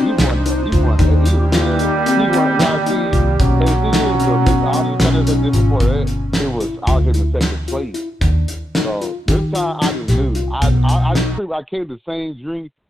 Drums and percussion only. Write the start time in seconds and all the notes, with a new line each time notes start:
0.18 snare, closed hi-hat
0.46 closed hi-hat
0.72 kick, closed hi-hat
0.99 kick, closed hi-hat
1.26 closed hi-hat
1.52 snare, closed hi-hat
1.79 closed hi-hat
2.06 closed hi-hat
2.33 closed hi-hat
2.59 snare, closed hi-hat
2.86 closed hi-hat
3.13 kick, closed hi-hat
3.40 kick, closed hi-hat
3.66 snare, closed hi-hat
3.93 snare, closed hi-hat
4.20 closed hi-hat
4.46 kick, closed hi-hat
4.73 closed hi-hat
5.00 snare, closed hi-hat
5.27 closed hi-hat
5.53 closed hi-hat
5.80 kick, closed hi-hat
6.07 closed hi-hat
6.33 snare, closed hi-hat
6.60 closed hi-hat
6.87 kick, closed hi-hat
7.14 closed hi-hat
7.41 snare, closed hi-hat
7.68 closed hi-hat
7.94 closed hi-hat
8.21 kick, closed hi-hat
8.48 closed hi-hat
8.75 snare, closed hi-hat
9.02 closed hi-hat
9.28 kick, closed hi-hat
9.55 closed hi-hat
9.82 snare, closed hi-hat
10.08 snare, closed hi-hat
10.35 closed hi-hat
10.62 kick, closed hi-hat
10.89 closed hi-hat
11.15 snare, closed hi-hat